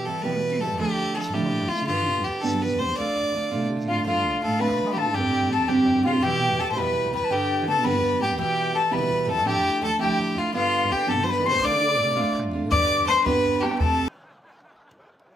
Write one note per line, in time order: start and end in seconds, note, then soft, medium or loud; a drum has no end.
0.05 0.24 E3 medium
0.05 0.24 G3 soft
0.05 0.24 E4 medium
0.05 0.23 A4 medium
0.10 0.23 G4 medium
0.22 0.62 B2 medium
0.22 0.61 G3 medium
0.22 0.60 E4 medium
0.22 0.60 G4 medium
0.22 0.62 B4 medium
0.26 0.63 E2 medium
0.26 0.62 E3 medium
0.60 0.78 E3 soft
0.60 0.79 G3 soft
0.60 0.79 E4 soft
0.60 0.79 G4 soft
0.60 0.78 A4 medium
0.78 1.21 D3 medium
0.78 1.14 F3 medium
0.78 1.16 A3 medium
0.78 1.17 D4 medium
0.78 1.17 E4 medium
0.78 1.16 G4 loud
1.15 1.33 F3 medium
1.15 1.33 A3 medium
1.15 1.33 D4 soft
1.15 1.32 E4 medium
1.15 1.35 A4 medium
1.33 1.73 D3 medium
1.33 1.72 F3 medium
1.33 1.71 A3 medium
1.33 1.71 D4 medium
1.33 1.69 E4 medium
1.33 1.70 G4 medium
1.69 1.88 E4 soft
1.69 1.86 F4 medium
1.73 1.89 A3 soft
1.87 2.25 G2 medium
1.87 2.43 D3 medium
1.87 2.24 G3 medium
1.87 2.25 B3 medium
1.87 2.27 D4 medium
1.87 2.25 F4 medium
1.87 2.26 G4 medium
2.24 2.43 G3 soft
2.24 2.42 B3 soft
2.24 2.42 D4 medium
2.24 2.42 G4 medium
2.28 2.41 G4 medium
2.41 2.81 G2 medium
2.41 2.97 D3 medium
2.41 2.81 G3 soft
2.41 2.80 B3 medium
2.41 2.80 D4 medium
2.41 2.78 G4 medium
2.41 2.63 A4 medium
2.62 2.80 B4 medium
2.79 2.97 G3 soft
2.79 2.98 B3 soft
2.79 2.97 D4 soft
2.79 2.97 G4 soft
2.79 2.96 C5 medium
2.97 3.33 D3 medium
2.97 3.33 A3 medium
2.97 3.35 D4 medium
2.97 3.35 F4 medium
2.97 3.67 D5 medium
3.34 3.52 D3 soft
3.34 3.51 A3 soft
3.34 3.50 D4 soft
3.34 3.50 F4 medium
3.51 4.05 D3 medium
3.51 3.89 A3 medium
3.51 3.89 D4 medium
3.51 3.87 F4 medium
3.88 4.05 A3 soft
3.88 4.06 D4 soft
3.88 4.06 F4 soft
3.88 4.05 F4 medium
3.88 4.05 F5 medium
4.06 4.41 D3 medium
4.06 4.42 A3 medium
4.06 4.43 D4 medium
4.06 4.40 F4 medium
4.06 4.44 F4 medium
4.06 4.63 F5 medium
4.42 4.60 D3 soft
4.42 4.60 A3 medium
4.42 4.60 D4 medium
4.42 4.59 F4 soft
4.42 4.61 A4 medium
4.59 4.98 D3 soft
4.59 4.98 A3 medium
4.59 4.97 D4 medium
4.59 4.95 F4 medium
4.59 4.92 B4 medium
4.59 4.99 B5 medium
4.93 5.14 F4 soft
4.93 4.99 G4 medium
4.98 5.14 A3 soft
4.98 5.14 D4 soft
4.98 5.16 A4 medium
4.98 5.08 A5 medium
5.08 5.17 A5 medium
5.14 5.51 G2 medium
5.14 5.51 D3 medium
5.14 5.49 G3 medium
5.14 5.49 C4 medium
5.14 5.50 D4 medium
5.14 5.54 G4 medium
5.14 5.52 G4 medium
5.14 5.51 G5 medium
5.49 5.68 G3 medium
5.49 5.68 C4 soft
5.49 5.67 D4 soft
5.49 5.67 G4 medium
5.49 5.70 A4 medium
5.49 5.70 A5 medium
5.68 6.06 G2 medium
5.68 6.06 D3 medium
5.68 6.07 G3 medium
5.68 6.05 C4 medium
5.68 6.05 D4 medium
5.68 6.04 G4 medium
5.68 6.05 G5 medium
6.05 6.22 G3 soft
6.05 6.23 C4 soft
6.05 6.23 D4 soft
6.05 6.24 F4 medium
6.05 6.22 G4 soft
6.05 6.12 F5 medium
6.22 6.59 E2 medium
6.22 6.59 B2 medium
6.22 6.57 E3 medium
6.22 6.59 G3 medium
6.22 6.59 E4 medium
6.22 6.62 G4 loud
6.22 6.61 G4 medium
6.22 6.61 G5 medium
6.58 6.76 E3 medium
6.58 6.76 G3 medium
6.58 6.75 E4 medium
6.58 6.75 G4 medium
6.58 6.70 A4 medium
6.58 6.77 A5 medium
6.72 6.80 C5 medium
6.76 7.14 E2 medium
6.76 7.14 B2 medium
6.76 7.14 E3 medium
6.76 7.14 G3 medium
6.76 7.13 E4 medium
6.76 7.13 G4 medium
6.76 7.14 B4 medium
6.76 7.11 B5 medium
7.13 7.30 E3 soft
7.13 7.29 G3 soft
7.13 7.31 E4 soft
7.13 7.30 G4 soft
7.13 7.33 B4 medium
7.13 7.26 B5 medium
7.24 7.32 A5 medium
7.30 7.67 G2 medium
7.30 7.67 D3 medium
7.30 7.65 G3 medium
7.30 7.66 B3 medium
7.30 7.67 D4 medium
7.30 7.68 G4 medium
7.30 7.67 G5 medium
7.66 7.84 G3 soft
7.66 7.83 B3 soft
7.66 7.83 D4 medium
7.66 7.82 G4 medium
7.66 7.86 A4 medium
7.66 7.86 A5 medium
7.83 8.22 G2 medium
7.83 8.21 D3 medium
7.83 8.21 G3 medium
7.83 8.20 B3 medium
7.83 8.20 D4 medium
7.83 8.19 G4 medium
7.83 8.21 B4 medium
7.83 8.24 B5 medium
8.20 8.37 G3 soft
8.20 8.38 B3 soft
8.20 8.38 D4 soft
8.20 8.38 G4 soft
8.20 8.37 G4 medium
8.20 8.38 G5 medium
8.38 8.75 E2 medium
8.38 8.75 B2 medium
8.38 8.73 E3 medium
8.38 8.73 G3 medium
8.38 8.74 E4 medium
8.38 8.75 G4 medium
8.38 8.77 G4 medium
8.38 8.73 G5 medium
8.74 8.91 E3 medium
8.74 8.91 G3 medium
8.74 8.90 E4 medium
8.74 8.90 G4 medium
8.74 8.95 A4 medium
8.74 8.94 A5 medium
8.91 9.29 E2 medium
8.91 9.29 B2 medium
8.91 9.29 E3 medium
8.91 9.28 G3 medium
8.91 9.27 E4 medium
8.91 9.26 G4 medium
8.91 9.25 B4 medium
8.91 9.29 B5 medium
9.25 9.45 E4 medium
9.25 9.45 G4 soft
9.25 9.31 B4 medium
9.29 9.44 E3 soft
9.29 9.45 G3 soft
9.29 9.46 A4 medium
9.29 9.48 A5 medium
9.44 9.87 D3 medium
9.44 9.80 F3 medium
9.44 9.81 A3 medium
9.44 9.82 D4 medium
9.44 9.82 E4 medium
9.44 9.81 G4 loud
9.44 9.85 G5 medium
9.81 9.99 F3 medium
9.81 9.99 A3 medium
9.81 9.98 D4 medium
9.81 9.98 E4 medium
9.81 9.99 A4 medium
9.81 9.99 A5 medium
9.99 10.38 D3 medium
9.99 10.37 F3 medium
9.99 10.37 A3 medium
9.99 10.36 D4 medium
9.99 10.34 E4 medium
9.99 10.40 G4 medium
9.99 10.18 G5 medium
10.35 10.54 A3 soft
10.35 10.53 D4 soft
10.35 10.53 E4 soft
10.35 10.53 F4 medium
10.35 10.54 F5 medium
10.53 10.90 G2 medium
10.53 11.08 D3 medium
10.53 10.89 G3 medium
10.53 10.89 B3 medium
10.53 10.91 D4 medium
10.53 10.93 F4 loud
10.53 10.91 G4 medium
10.53 10.89 F5 medium
10.90 11.07 G3 medium
10.90 11.07 B3 medium
10.90 11.06 D4 medium
10.90 11.12 G4 medium
10.90 11.05 G4 medium
10.90 11.10 G5 medium
11.07 11.45 G2 medium
11.07 11.61 D3 medium
11.07 11.45 G3 medium
11.07 11.44 B3 medium
11.07 11.45 D4 medium
11.07 11.42 G4 medium
11.07 11.25 A4 medium
11.07 11.27 A5 medium
11.23 11.32 C5 medium
11.28 11.47 B4 medium
11.28 11.47 B5 medium
11.44 11.60 G3 soft
11.44 11.61 B3 soft
11.44 11.61 D4 soft
11.44 11.62 G4 soft
11.44 11.66 C5 loud
11.44 11.63 C6 medium
11.61 11.96 D3 medium
11.61 11.97 A3 medium
11.61 11.98 D4 medium
11.61 11.99 F4 medium
11.61 12.37 D5 loud
11.61 12.33 D6 medium
11.98 12.16 D3 soft
11.98 12.16 A3 medium
11.98 12.15 D4 medium
11.98 12.14 F4 medium
12.16 12.54 D3 medium
12.16 12.54 A3 medium
12.16 12.53 D4 medium
12.16 12.52 F4 medium
12.53 12.71 A3 soft
12.53 12.71 D4 soft
12.53 12.71 F4 soft
12.70 13.08 G2 medium
12.70 13.08 D3 medium
12.70 13.07 G3 medium
12.70 13.07 B3 medium
12.70 13.08 D4 medium
12.70 13.09 G4 medium
12.70 13.05 D5 loud
12.70 13.05 D6 loud
12.70 bodhran medium
12.91 bodhran soft
13.07 13.25 G3 soft
13.07 13.25 B3 soft
13.07 13.24 D4 medium
13.07 13.24 G4 medium
13.07 13.23 C5 medium
13.07 13.27 C6 medium
13.07 bodhran medium
13.24 13.63 G2 soft
13.24 13.63 D3 medium
13.24 13.65 G3 medium
13.24 13.63 B3 medium
13.24 13.62 D4 medium
13.24 13.62 G4 medium
13.24 13.62 B4 medium
13.24 13.65 B5 medium
13.24 bodhran medium
13.45 bodhran soft
13.60 13.80 D4 soft
13.60 13.78 G4 medium
13.60 13.80 G4 soft
13.60 13.82 G5 medium
13.60 bodhran medium
13.65 13.80 G3 soft
13.65 13.80 B3 soft
13.71 bodhran medium
13.78 14.08 F3 medium
13.78 14.08 A3 medium
13.78 14.08 C4 medium
13.78 14.08 G4 medium
13.78 14.08 A4 medium
13.78 14.08 A5 medium
13.78 bodhran medium
14.00 bodhran soft